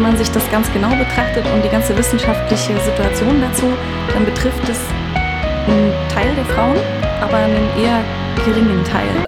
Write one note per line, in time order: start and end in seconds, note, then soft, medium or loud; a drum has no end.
0.00 0.10 F#1 medium
0.00 0.37 F#3 medium
0.00 0.37 A#3 medium
0.00 0.38 C#4 medium
0.00 0.61 A#4 medium
0.11 0.36 E2 medium
0.11 kick medium
0.36 0.62 F#1 medium
0.36 0.89 C#3 medium
0.36 0.65 F#3 medium
0.36 0.64 A#3 loud
0.36 0.63 C#4 medium
0.36 snare loud
0.36 crash medium
0.52 snare soft
0.64 0.90 F#1 medium
0.64 0.89 F#3 medium
0.64 0.90 A#3 medium
0.64 0.89 C#4 medium
0.64 kick medium
0.90 1.16 B1 loud
0.90 1.42 B2 medium
0.90 1.18 F#3 loud
0.90 1.17 B3 loud
0.90 1.15 D#4 loud
0.90 1.19 F#5 loud
0.90 kick loud
0.90 crash medium
1.16 1.43 G#1 medium
1.16 1.42 F#3 medium
1.16 1.44 B3 medium
1.16 1.44 D#4 medium
1.16 kick medium
1.21 1.44 D#5 loud
1.43 1.95 B1 medium
1.43 1.97 B2 medium
1.43 1.71 F#3 loud
1.43 1.70 B3 medium
1.43 1.68 D#4 loud
1.43 1.97 C#5 loud
1.43 snare loud
1.43 crash medium
1.69 2.49 F#3 medium
1.69 2.51 B3 medium
1.69 2.50 D#4 medium
1.97 2.23 B1 medium
1.97 2.24 B4 loud
1.97 kick loud
1.97 crash medium
2.23 2.49 B1 loud
2.23 2.78 D#5 loud
2.23 kick medium
2.49 3.01 B2 medium
2.49 2.76 B2 medium
2.49 2.78 F#3 loud
2.49 2.77 B3 medium
2.49 2.75 D#4 medium
2.49 snare loud
2.49 crash medium
2.76 3.02 B1 loud
2.76 3.02 F#3 medium
2.76 3.04 B3 medium
2.76 3.01 D#4 medium
2.76 3.02 C#5 loud
2.76 kick medium
3.02 3.55 E1 loud
3.02 3.53 E3 loud
3.02 3.30 G#3 loud
3.02 3.30 B3 loud
3.02 3.27 E4 loud
3.02 4.06 B4 loud
3.02 kick loud
3.02 crash medium
3.29 3.54 G#3 medium
3.29 3.55 B3 medium
3.29 3.55 E4 medium
3.29 kick medium
3.54 4.08 E1 loud
3.54 4.08 E3 medium
3.54 3.83 G#3 loud
3.54 3.82 B3 loud
3.54 3.80 E4 loud
3.54 snare loud
3.54 crash medium
3.82 4.62 G#3 medium
3.82 4.62 B3 medium
3.82 4.63 E4 medium
4.08 4.35 E1 medium
4.08 4.85 B4 medium
4.08 kick loud
4.08 crash medium
4.37 4.62 C#2 medium
4.37 kick medium
4.62 4.88 E1 medium
4.62 5.14 E3 medium
4.62 4.89 G#3 medium
4.62 4.88 B3 medium
4.62 4.87 E4 medium
4.62 snare loud
4.62 crash medium
4.88 5.15 E1 loud
4.88 5.15 G#3 medium
4.88 5.14 B3 medium
4.88 5.14 E4 medium
4.88 kick medium
5.15 5.42 D#2 loud
5.15 5.66 D#3 loud
5.15 5.44 F#3 loud
5.15 5.41 B3 loud
5.15 5.40 D#4 loud
5.15 5.41 F#5 loud
5.15 kick loud
5.15 crash medium
5.41 5.68 C#2 medium
5.41 5.67 F#3 medium
5.41 5.68 B3 medium
5.41 5.69 D#4 medium
5.41 5.70 D#5 loud
5.41 kick medium
5.67 6.21 D#2 loud
5.67 6.21 D#3 loud
5.67 5.97 F#3 loud
5.67 5.95 B3 loud
5.67 5.94 D#4 loud
5.67 6.18 C#5 medium
5.67 snare medium
5.67 crash medium
5.95 6.75 F#3 medium
5.95 6.76 B3 medium
5.95 6.77 D#4 medium
6.21 6.48 D#2 medium
6.21 6.29 B4 loud
6.21 kick loud
6.21 crash medium
6.49 6.75 D#2 medium
6.49 7.02 C#5 loud
6.49 kick medium
6.75 7.02 G#2 loud
6.75 7.01 D#3 medium
6.75 7.01 F#3 loud
6.75 7.02 B3 loud
6.75 7.02 D#4 medium
6.75 snare loud
6.75 crash medium
7.02 7.28 F#1 loud
7.02 7.28 F#2 medium
7.02 7.29 C#3 medium
7.02 7.29 F#3 medium
7.02 7.30 A#3 medium
7.02 7.30 C#4 medium
7.02 7.27 D#5 medium
7.02 kick loud
7.29 7.81 F#1 loud
7.29 7.80 F#2 medium
7.29 7.81 C#3 loud
7.29 7.57 F#3 medium
7.29 7.56 A#3 loud
7.29 7.55 C#4 loud
7.29 8.39 C#5 loud
7.29 crash medium
7.56 7.81 F#3 medium
7.56 7.82 A#3 medium
7.56 7.83 C#4 medium
7.56 kick medium
7.81 8.35 F#1 loud
7.81 8.35 F#2 medium
7.81 8.36 C#3 loud
7.81 8.09 F#3 medium
7.81 8.08 A#3 loud
7.81 8.07 C#4 loud
7.81 snare medium
7.81 crash medium
8.08 8.88 F#3 medium
8.08 8.89 A#3 medium
8.08 8.90 C#4 medium
8.37 8.62 F#1 medium
8.37 9.13 A#4 medium
8.37 kick loud
8.37 snare medium
8.52 snare medium
8.63 8.88 E2 loud
8.78 high tom medium
8.87 9.14 F#1 medium
8.87 9.25 C#3 medium
8.87 9.16 F#3 medium
8.87 9.16 A#3 medium
8.87 9.14 C#4 medium
8.92 mid tom loud
9.15 9.25 F#1 medium
9.15 9.25 F#3 medium
9.15 9.25 A#3 medium
9.15 9.25 C#4 medium
9.15 9.25 F#4 loud
9.15 floor tom loud